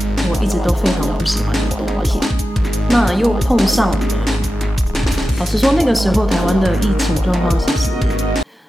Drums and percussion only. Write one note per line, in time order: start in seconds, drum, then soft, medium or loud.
0.01 closed hi-hat medium
0.01 shaker medium
0.18 snare loud
0.18 closed hi-hat medium
0.35 kick medium
0.35 closed hi-hat medium
0.35 shaker medium
0.52 closed hi-hat medium
0.69 kick loud
0.69 closed hi-hat loud
0.69 shaker medium
0.77 shaker soft
0.86 snare loud
0.86 closed hi-hat medium
1.03 closed hi-hat medium
1.03 shaker medium
1.20 closed hi-hat medium
1.28 shaker soft
1.37 closed hi-hat loud
1.37 shaker medium
1.54 snare loud
1.54 closed hi-hat medium
1.71 kick medium
1.71 closed hi-hat medium
1.71 shaker medium
1.88 snare soft
1.88 closed hi-hat medium
2.05 kick loud
2.05 closed hi-hat loud
2.05 shaker medium
2.14 shaker soft
2.22 snare loud
2.22 closed hi-hat medium
2.31 kick loud
2.39 kick medium
2.39 closed hi-hat medium
2.39 shaker medium
2.56 kick loud
2.56 closed hi-hat medium
2.65 snare soft
2.65 shaker soft
2.73 closed hi-hat loud
2.73 shaker medium
2.90 snare loud
2.90 closed hi-hat medium
3.07 kick medium
3.07 closed hi-hat medium
3.07 shaker medium
3.24 closed hi-hat medium
3.41 kick loud
3.41 closed hi-hat loud
3.41 shaker medium
3.50 shaker soft
3.59 snare loud
3.59 closed hi-hat medium
3.76 closed hi-hat loud
3.76 shaker medium
3.93 closed hi-hat medium
4.01 snare soft
4.01 shaker soft
4.10 closed hi-hat loud
4.10 shaker medium
4.27 snare loud
4.27 closed hi-hat medium
4.44 kick medium
4.44 closed hi-hat loud
4.44 shaker medium
4.61 snare soft
4.61 closed hi-hat medium
4.78 kick loud
4.78 closed hi-hat loud
4.78 shaker medium
4.86 shaker soft
4.95 snare medium
4.95 closed hi-hat medium
5.03 kick loud
5.03 snare medium
5.12 kick medium
5.12 closed hi-hat loud
5.12 shaker medium
5.18 snare loud
5.29 kick loud
5.29 closed hi-hat medium
5.29 crash loud
5.38 snare soft
5.38 shaker soft
5.46 closed hi-hat loud
5.46 shaker medium
5.63 snare loud
5.63 closed hi-hat medium
5.80 kick medium
5.80 closed hi-hat medium
5.80 shaker medium
5.97 closed hi-hat medium
6.14 kick loud
6.14 closed hi-hat loud
6.14 shaker medium
6.31 snare loud
6.31 closed hi-hat medium
6.40 shaker soft
6.48 closed hi-hat loud
6.48 shaker medium
6.65 closed hi-hat medium
6.74 shaker soft
6.82 closed hi-hat loud
6.82 shaker medium
6.99 snare loud
6.99 closed hi-hat medium
7.16 kick medium
7.16 closed hi-hat medium
7.16 shaker medium
7.34 snare soft
7.34 closed hi-hat medium
7.50 kick loud
7.50 closed hi-hat loud
7.50 shaker medium
7.68 snare loud
7.68 closed hi-hat medium
7.76 kick loud
7.76 shaker soft
7.85 kick medium
7.85 closed hi-hat loud
7.85 shaker medium
8.02 kick loud
8.02 closed hi-hat medium
8.10 snare soft
8.10 shaker soft
8.19 closed hi-hat loud
8.19 shaker medium
8.36 snare loud
8.36 closed hi-hat medium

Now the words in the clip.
我一直都非常不喜欢的冬天。那又碰上了，老实说，那个时候台湾的疫情状况其实